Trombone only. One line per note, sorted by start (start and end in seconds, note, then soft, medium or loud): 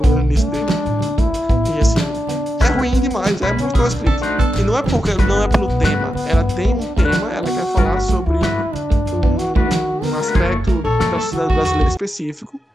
0.06 0.20 B3 medium
0.38 1.21 D4 loud
1.19 2.01 E4 loud
1.99 2.65 D4 medium
2.63 2.95 B3 medium
2.95 3.30 B3 medium
3.60 3.74 C#4 medium
3.91 4.83 D4 medium
5.19 6.12 B3 loud
6.15 6.81 B3 medium
6.80 6.96 D4 medium
6.97 7.45 D4 medium
7.44 8.19 F#4 loud
8.19 8.28 F#4 medium
8.26 8.75 E4 loud
8.74 9.40 D4 medium
9.38 9.55 F#4 loud
9.55 10.04 F#4 medium
10.03 10.57 A#4 loud
10.85 11.29 A4 loud
11.33 11.97 F#4 medium